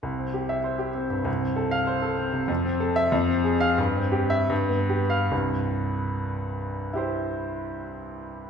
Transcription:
\new Staff \with { instrumentName = "Grand piano" } { \time 2/4 \key c \major \tempo 4 = 88 << { r8. e''8 r8. | r8. f''8 r8. | r8. e''16 r8. f''16 | r8. e''16 r8. f''16 |
r2 | <e' g' c''>2 | } \\ { c,16 c'16 g'8 c''16 g'16 c'16 g,16 | c,16 c'16 a'8 c''16 a'16 c'16 c16 | f,16 c'16 a'8 f,16 c'16 aes'8 | g,16 c'16 g'8 g,16 b16 g'8 |
<c, g,>2~ | <c, g,>2 | } >> }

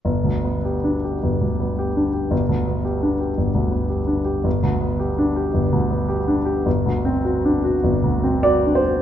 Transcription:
\new Staff \with { instrumentName = "Grand piano" } { \time 4/4 \key g \major \tempo 4 = 108 << { r1 | r1 | r1 | r2. d''8 c''8 | } \\ { \tuplet 3/2 { g,,8 d,8 b8 g'8 d'8 g'8 g,,8 d,8 b8 g'8 d'8 g'8 } | \tuplet 3/2 { g,,8 d,8 b8 g'8 d'8 g'8 g,,8 d,8 b8 g'8 d'8 g'8 } | \tuplet 3/2 { g,,8 d,8 b8 g'8 d'8 g'8 g,,8 d,8 b8 g'8 d'8 g'8 } | \tuplet 3/2 { g,,8 d,8 c'8 fis'8 d'8 fis'8 g,,8 d,8 c'8 fis'8 d'8 fis'8 } | } >> }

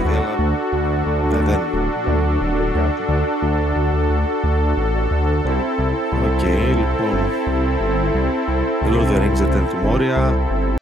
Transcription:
<<
  \new Staff \with { instrumentName = "Supersaw synth" } { \time 4/4 \key d \mixolydian \tempo 4 = 89 << { a'1~ | a'1~ | a'1~ | a'1 | } \\ { <d' fis'>1~ | <d' fis'>1 | <c' e'>1~ | <c' e'>1 | } >> }
  \new Staff \with { instrumentName = "Detuned saw bass" } { \clef bass \time 4/4 \key d \mixolydian d,16 r16 d,16 r16 d,8 d,16 d,16 d,16 r16 d,,16 r16 d,8 d,,8 | d,16 r16 d,16 r16 d,8 d,16 d,16 d,16 r16 d,8 a,,8 d,8 | c,16 r16 c,16 r16 c,8 c,16 c,16 c,16 r16 g,,16 r16 c,8 g,,8 | c,16 r16 c,16 r16 c,8 c,16 c,16 c,16 r16 g,,16 r16 c,8 g,,8 | }
>>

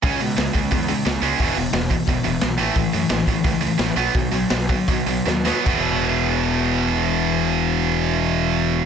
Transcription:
<<
  \new Staff \with { instrumentName = "Distorted electric guitar" } { \clef bass \time 4/4 \key e \major \tempo 4 = 167 <cis gis cis'>8 <cis gis>8 <cis gis>8 <cis gis>8 <cis gis>8 <cis gis>8 <cis gis>8 <cis gis cis'>8 | <e, b, e>8 <e, b,>8 <e, b,>8 <e, b,>8 <e, b,>8 <e, b,>8 <e, b,>8 <a, e a>8 | <a, e>8 <a, e>8 <a, e>8 <a, e>8 <a, e>8 <a, e>8 <a, e>8 <b, fis b>8 | <b, fis>8 <b, fis>8 <b, fis>8 <b, fis>8 <b, fis>8 <b, fis>8 <b, fis>8 <b, fis b>8 |
<e, b, e>1~ | <e, b, e>1 | }
  \new Staff \with { instrumentName = "Distorted electric guitar" } { \clef bass \time 4/4 \key e \major <cis gis cis'>8 <cis gis>8 <cis gis>8 <cis gis>8 <cis gis>8 <cis gis>8 <cis gis>8 <cis gis cis'>8 | <e, b, e>8 <e, b,>8 <e, b,>8 <e, b,>8 <e, b,>8 <e, b,>8 <e, b,>8 <a, e a>8 | <a, e>8 <a, e>8 <a, e>8 <a, e>8 <a, e>8 <a, e>8 <a, e>8 <b, fis b>8 | <b, fis>8 <b, fis>8 <b, fis>8 <b, fis>8 <b, fis>8 <b, fis>8 <b, fis>8 <b, fis b>8 |
<e, b, e>1~ | <e, b, e>1 | }
  \new Staff \with { instrumentName = "Picked electric bass" } { \clef bass \time 4/4 \key e \major cis,8 b,8 cis,8 cis,8 e,4 cis,8 cis,8 | e,,8 e,,8 e,,4 e,,8 e,,8 b,,8 a,,8 | a,,8 fis,8 a,,8 a,,8 cis,4 a,,8 b,,8 | b,,8 b,,8 b,,4 b,,8 b,,8 dis,4 |
e,,1~ | e,,1 | }
  \new DrumStaff \with { instrumentName = "Drums" } \drummode { \time 4/4 <hho bd>8 hho8 <hho sn>8 <hho bd>8 <hho bd>8 hho8 <hho sn>8 hho8 | <hho bd>8 hho8 <hho sn>8 <hho bd>8 <hho bd>8 hho8 <hho sn>8 hho8 | <hho bd>8 hho8 <hho sn>8 <hho bd>8 <hho bd>8 hho8 <hho sn>8 hho8 | <hho bd>8 hho8 <hho sn>8 <hho bd>8 <hho bd>8 hho8 sn8 sn8 |
<cymc bd>4 r4 r4 r4 | r4 r4 r4 r4 | }
>>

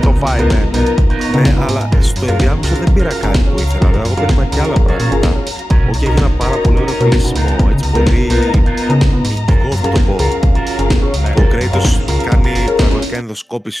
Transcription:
<<
  \new Staff \with { instrumentName = "String section" } { \time 4/4 \key fis \major \tempo 4 = 127 << { ais''1 | ais''1~ | ais''1~ | ais''1~ |
ais''1~ | ais''1~ | ais''1 | } \\ { <b eis' dis''>1 | <fis eis''>1~ | <fis eis''>1 | <dis' cis''>2.~ <dis' cis''>8 <b eis' dis''>8~ |
<b eis' dis''>1 | <fis eis''>1~ | <fis eis''>1 | } >> }
  \new Staff \with { instrumentName = "Clean electric guitar" } { \time 4/4 \key fis \major << { r2 r8 cis''8 eis''8 gis''8 | r1 | r1 | r1 |
r1 | r1 | r1 | } \\ { <b dis' eis' ais'>8 r16 <b dis' eis' ais'>16 r8 <b dis' eis' ais'>8 r16 <b dis' eis' ais'>8 r4 r16 | <eis' fis' ais'>8 r16 <eis' fis' ais'>16 r8 <eis' fis' ais'>8 r16 <eis' fis' ais'>8 r4 r16 | <eis' fis' ais'>8 r16 <eis' fis' ais'>16 r8 <eis' fis' ais'>8 r16 <eis' fis' cis''>8 r4 r16 | <cis' dis' ais'>8 r16 <cis' dis' ais'>16 r8 <cis' dis' ais'>8 r16 <cis' dis' ais'>8 r8. <b dis' eis' ais'>8~ |
<b dis' eis' ais'>8 r16 <b dis' eis' ais'>16 r8 <b dis' eis' ais'>8 r16 <b dis' eis' ais'>8 r4 r16 | <eis' fis' ais'>8 r16 <eis' fis' ais'>16 r8 <eis' fis' ais'>8 r16 <eis' fis' ais'>8 r4 r16 | <eis' fis' ais'>8 r16 <eis' fis' ais'>16 r8 <eis' fis' ais'>8 r16 <eis' fis' ais'>8 r4 r16 | } >> }
  \new Staff \with { instrumentName = "Reed electric piano" } { \time 4/4 \key fis \major <b dis' eis' ais'>16 r8 <b dis' eis' ais'>8. <b dis' eis' ais'>8 <b dis' eis' ais'>8. <b dis' eis' ais'>8 <b dis' eis' b'>16 r8 | <cis' eis' gis' ais'>16 r8 <cis' gis' ais' eis''>8. <cis' eis' gis' ais'>8 <cis' gis' ais' eis''>8. <cis' eis' gis' ais'>8 <cis' eis' gis' cis''>16 r8 | <cis' eis' gis' ais'>16 r8 <cis' gis' ais' eis''>8. <cis' eis' gis' ais'>8 <cis' gis' ais' eis''>8. <cis' eis' gis' ais'>8 <cis' eis' gis' cis''>16 r8 | <cis' dis' fis' ais'>16 r8 <cis' dis' fis' ais'>8. <cis' dis' fis' ais'>8 <cis' dis' fis' ais'>8. <cis' dis' fis' ais'>8 <cis' dis' fis' b'>16 r8 |
<b dis' eis' ais'>16 r8 <b dis' eis' ais'>8. <b dis' eis' ais'>8 <b dis' eis' ais'>8. <b dis' eis' ais'>8 <b dis' eis' b'>16 r8 | <cis' eis' gis' ais'>16 r8 <cis' gis' ais' eis''>8. <cis' eis' gis' ais'>8 <cis' gis' ais' eis''>8. <cis' eis' gis' ais'>8 <cis' eis' gis' cis''>16 r8 | <cis' eis' gis' ais'>16 r8 <cis' gis' ais' eis''>8. <cis' eis' gis' ais'>8 <cis' gis' ais' eis''>8. <cis' eis' gis' ais'>8 <cis' eis' gis' cis''>16 r8 | }
  \new Staff \with { instrumentName = "FM bass" } { \clef bass \time 4/4 \key fis \major cis,16 cis16 cis,16 cis,8. b,,16 r4 cis8. gis,8 | fis,16 fis,,16 fis,16 fis,8. cis,16 r4 fis,,8. cis,8 | fis,16 fis,,16 fis,16 fis,8. cis,16 r16 cis,16 r16 ais,16 fis,,8. r8 | b,,16 b,16 b,,16 b,,8. fis,,16 r4 b,8. cis,8 |
cis,16 cis16 cis,16 cis,8. b,,16 r4 cis8. gis,8 | fis,16 fis,,16 fis,16 fis,8. cis,16 r4 fis,,8. cis,8 | fis,16 fis,,16 fis,16 fis,8. cis,16 r8. fis,,16 r4 r16 | }
  \new DrumStaff \with { instrumentName = "Drums" } \drummode { \time 4/4 <hh bd>8 hho16 hh16 <hh bd sn>8 hho16 hh16 <hh bd>16 hh16 hho16 hh16 <hh bd sn>8 hho16 hh16 | <hh bd>8 hho16 hh16 <hh bd sn>8 hho16 hh16 <hh bd>16 hh16 hho16 hh16 <hh bd sn>8 hho16 hh16 | <hh bd>16 hh16 hho16 hh16 <hh bd sn>8 hho16 hh16 <hh bd>16 hh16 hho16 hh16 <hh bd sn>8 hho16 hh16 | <hh bd>8 hho16 hh16 <hh bd sn>8 hho16 hh16 <hh bd>16 hh16 hho16 hh16 <hh bd sn>8 hho16 hh16 |
<hh bd>8 hho16 hh16 <hh bd sn>8 hho16 hh16 <hh bd>16 hh16 hho16 hh16 <hh bd sn>8 hho16 hh16 | <hh bd>8 hho16 hh16 <hh bd sn>8 hho16 hh16 <hh bd>16 hh16 hho16 hh16 <hh bd sn>8 hho16 hh16 | <hh bd>8 hho16 hh16 <hh bd sn>16 hh16 hho16 hh16 <hh bd>16 hh16 hho16 hh16 <hh bd sn>16 hh16 hho16 hh16 | }
>>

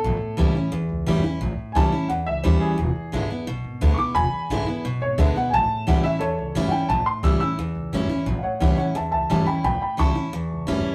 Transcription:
<<
  \new Staff \with { instrumentName = "Upright piano" } { \time 4/4 \key a \mixolydian \tempo 4 = 175 a'4. r2 r8 | r4 <gis'' a''>4 fis''8 e''8 c''8 gis'8~ | gis'4. r2 <cis''' d'''>8 | <gis'' b''>2 r8 cis''8 e''8 fis''8 |
<gis'' a''>4 fis''8 e''8 <a' cis''>4 r8 <fis'' g''>8 | a''8 c'''8 e'''8 e'''2 r8 | r8 <cis'' f'' fis''>8 <cis'' fis''>8 <cis'' fis''>8 <e'' a''>8 <e'' a''>8 <e'' a''>8 <g'' b''>8 | <g'' b''>8 <g'' b''>8 <a'' cis'''>2. | }
  \new Staff \with { instrumentName = "Steel-string acoustic guitar" } { \time 4/4 \key a \mixolydian << { r4 <e g cis' e'>8 <cis' e'>8 r4 <e g cis' e'>8 <cis' e'>8 | r4 <e g cis' e'>8 <cis' e'>8 r4 <e g cis' e'>4 | r4 <d gis b e'>8 <b e'>8 r4 <d gis b e'>8 <b e'>8 | r4 <d gis b e'>8 <b e'>8 r4 <d gis b e'>8 <b e'>8 |
r4 <e g cis' e'>8 <cis' e'>8 r4 <e g cis' e'>8 <cis' e'>8 | r4 <e g cis' e'>8 <cis' e'>8 r4 <e g cis' e'>8 <cis' e'>8 | r4 <e g cis' e'>8 <cis' e'>8 r4 <e g cis' e'>8 <cis' e'>8 | r4 <e g cis' e'>8 <cis' e'>8 r4 <e g cis' e'>4 | } \\ { a,2 e,2 | a,2 e,2 | e,2 b,2 | e,2 b,2 |
a,2 e,2 | a,2 e,2 | a,2 e,2 | a,2 e,2 | } >> }
  \new Staff \with { instrumentName = "Upright bass" } { \clef bass \time 4/4 \key a \mixolydian a,,8 r8 cis,8 r8 e,8 cis,8 g,,8 r8 | a,,8 r8 cis,8 r8 e,8 cis,8 dis,8 r8 | e,,8 r8 gis,,8 r8 b,,8 gis,,8 d,8 r8 | e,,8 r8 gis,,8 r8 b,,8 gis,,8 d,8 r8 |
a,,8 r8 cis,8 r8 e,8 cis,8 g,,8 r8 | a,,8 r8 cis,8 r8 e,8 cis,8 g,,8 r8 | a,,8 r8 cis,8 r8 e,8 cis,8 g,,8 r8 | a,,8 r8 cis,8 r8 e,8 cis,8 g,,8 r8 | }
>>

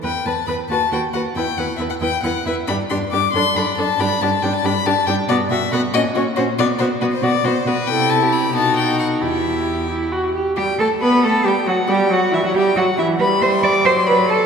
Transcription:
<<
  \new Staff \with { instrumentName = "Violin" } { \time 6/8 \key e \minor \tempo 4. = 91 g''8 a''8 b''8 a''8 g''8 fis''8 | g''8 fis''8 e''16 fis''16 g''8 fis''8 e''8 | b''8 c'''8 d'''8 c'''8 b''8 a''8 | b''8 a''8 g''16 a''16 b''8 a''8 g''8 |
d''8 e''8 fis''8 dis''8 cis''8 c''8 | d''8 c''8 b'16 c''16 d''8 c''8 b'8 | g''8 a''8 b''8 a''8 g''8 fis''8 | e''4. r4. |
g'8 a'8 b'8 a'8 g'8 fis'8 | g'8 fis'8 e'16 fis'16 g'8 fis'8 e'8 | e''4. d''4. | }
  \new Staff \with { instrumentName = "Violin" } { \time 6/8 \key e \minor b'8 b'8 b'8 b'8 b'8 b'8 | b'8 b'8 b'8 b'8 b'8 b'8 | g'8 g'8 g'8 a'8 a'8 a'8 | g'8 g'8 g'8 g'8 g'8 g'8 |
fis'8 fis'8 fis'8 fis'8 fis'8 fis'8 | fis'8 fis'8 fis'8 fis'8 fis'8 fis'8 | a'8. g'8. fis'4. | g'2~ g'8 r8 |
g''8 a''8 b''8 a''8 g''8 fis''8 | g''8 fis''8 e''16 fis''16 g''8 fis''8 e''8 | b''8 c'''8 d'''8 c'''8 b''8 a''8 | }
  \new Staff \with { instrumentName = "Viola" } { \time 6/8 \key e \minor b'8 b'8 b'8 fis'8 fis'8 fis'8 | e'8 e'8 e'8 e'8 e'8 e'8 | d'8 d'8 d'8 d'8 d'8 d'8 | d'8 d'8 d'8 d'8 d'8 d'8 |
b8 b8 b8 cis'8 cis'8 cis'8 | b8 b8 b8 b8 b8 b8 | e'4. dis'4. | e'4. e'8 fis'8 g'8 |
g8 a8 b8 a8 g8 fis8 | g8 fis8 e16 fis16 g8 fis8 e8 | g4. fis4. | }
  \new Staff \with { instrumentName = "Cello" } { \clef bass \time 6/8 \key e \minor e,8 e,8 e,8 dis,8 dis,8 dis,8 | e,8 e,8 e,8 e,8 e,8 e,8 | g,8 g,8 g,8 fis,8 fis,8 fis,8 | g,8 g,8 g,8 g,8 g,8 g,8 |
b,8 b,8 b,8 ais,8 ais,8 ais,8 | b,8 b,8 b,8 b,8 b,8 b,8 | c4. b,4. | e,2~ e,8 r8 |
g'8 a'8 b'8 a'8 g'8 fis'8 | g'8 fis'8 e'16 fis'16 g'8 fis'8 e'8 | b'8 c''8 d''8 c''8 b'8 a'8 | }
>>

